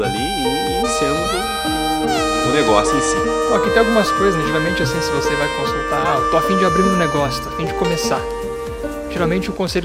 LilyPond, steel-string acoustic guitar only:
\new Staff \with { instrumentName = "Steel-string acoustic guitar" } { \time 12/8 \key c \minor \tempo 4. = 50 << { r8 bes'8 bes4 ees'8 bes4 bes'8 bes4 ees'8 bes8~ | bes8 bes'8 bes4 d'8 bes4 g'16 bes'16 bes4 d'8 bes8 | } \\ { c4 r8 g4 r8 c4 r8 g4 r8 | c4 r8 g4 r8 c4 r8 g4 r8 | } >> }